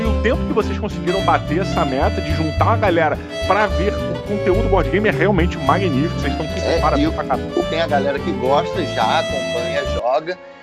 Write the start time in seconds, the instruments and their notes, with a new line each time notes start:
Already playing: violin C5
0.04 upright bass D2, steel-string acoustic guitar E3 G3 C4 E4 A4
0.32 upright bass C2, steel-string acoustic guitar E3 G3 C4 E4 A4
0.49 steel-string acoustic guitar C4 E4 A4, muted upright bass stroke
0.60 upright bass E2, steel-string acoustic guitar E3 G3 C4 E4 A4
0.88 upright bass D2, steel-string acoustic guitar D3 F3 C4 D4 A4
1.07 violin E5
1.16 upright bass A1, steel-string acoustic guitar D3 F3 C4 D4 A4
1.34 violin D5
1.45 upright bass C2, steel-string acoustic guitar D3 F3 C4 D4, violin D5
1.49 steel-string acoustic guitar A4
1.62 steel-string acoustic guitar D4 A4, violin E5
1.66 steel-string acoustic guitar C4
1.72 upright bass D2, steel-string acoustic guitar D3 F3, violin F5
1.76 steel-string acoustic guitar C4 D4 A4
1.88 violin E5
2.01 upright bass E2, steel-string acoustic guitar E3 A3 D4 E4 A4
2.29 upright bass F2, steel-string acoustic guitar E3 A3 D4 E4 A4
2.57 upright bass G2, steel-string acoustic guitar E3 A3 D4 E4 A4
2.74 steel-string acoustic guitar D4 E4 A4
2.84 upright bass A2, steel-string acoustic guitar E3 A3
2.88 steel-string acoustic guitar D4 E4 A4
3.13 upright bass E2, steel-string acoustic guitar E3 B3 D4 G#4
3.30 violin E5
3.41 upright bass F2, steel-string acoustic guitar E3 B3 D4 G#4
3.59 violin D5
3.69 upright bass D2, steel-string acoustic guitar E3 B3 D4 G#4, violin D5
3.87 steel-string acoustic guitar B3 D4 G#4
3.96 upright bass B1, steel-string acoustic guitar E3 B3 D4 G#4
4.14 violin B4
4.24 upright bass A1, steel-string acoustic guitar C#3 E3 A3 C#4 G4, violin C#5
4.52 upright bass G1, steel-string acoustic guitar C#3 E3 A3 C#4 G4
4.81 upright bass A1, steel-string acoustic guitar C#3 E3 A3 C#4 G4
4.99 steel-string acoustic guitar A3 C#4 G4
5.08 upright bass C#2, steel-string acoustic guitar C#3 E3
5.12 steel-string acoustic guitar A3 C#4 G4
5.36 upright bass D2, steel-string acoustic guitar D3 F3 C4 D4 A4
5.55 violin E5
5.65 upright bass A1, steel-string acoustic guitar D3 F3 C4 D4 A4
5.84 violin D5
5.92 upright bass C2, steel-string acoustic guitar D3 F3 C4 D4 A4
6.11 steel-string acoustic guitar C4 D4 A4
6.20 upright bass D2, steel-string acoustic guitar D3 F3 C4 D4 A4, violin F5
6.40 violin E5
6.48 upright bass E2, steel-string acoustic guitar E3 B3 D4 G#4
6.76 upright bass C2, steel-string acoustic guitar E3 B3 D4 G#4
7.04 upright bass D2, steel-string acoustic guitar E3 B3 D4 G#4
7.20 steel-string acoustic guitar D4 G#4, muted upright bass stroke
7.24 steel-string acoustic guitar B3
7.32 upright bass E2, steel-string acoustic guitar E3 B3 D4 G#4
7.49 violin D5, muted upright bass stroke
7.61 upright bass A1, steel-string acoustic guitar E3 G3 C4 E4 A4
7.79 violin C5
7.88 steel-string acoustic guitar E3 G3 C4 E4 A4, violin B4
8.08 violin A4
8.17 upright bass E1, steel-string acoustic guitar E3 G3 C4 E4 A4, violin G4
8.37 violin A4
8.45 steel-string acoustic guitar E3 G3 C4 E4 A4
8.64 violin C5
8.73 upright bass A1, steel-string acoustic guitar E3 A3 C4 F4 A4, violin E5
9.00 steel-string acoustic guitar E3 A3 C4 F4 A4
9.28 upright bass F2, steel-string acoustic guitar E3 A3 C4 F4 A4
9.56 steel-string acoustic guitar E3 A3 C4 F4 A4
9.76 violin D5
9.85 upright bass D2, steel-string acoustic guitar D3 F3 C4 D4 A4